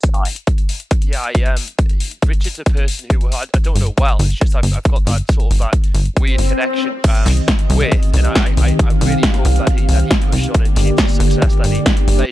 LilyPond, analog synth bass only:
\new Staff \with { instrumentName = "Analog synth bass" } { \clef bass \time 4/4 \key c \minor \tempo 4 = 137 r1 | r1 | r8 g,,8 r8 g,,8 r8 g,,8 r8 g,,8 | r8 g,,8 r8 g,,8 r8 g,,8 r4 |
r8 c,8 r8 c,8 r8 c,8 r8 c,8 | r8 c,8 r8 c,8 r8 c,8 r8 c,8 | r8 g,,8 r8 g,,8 r8 g,,8 r8 g,,8 | }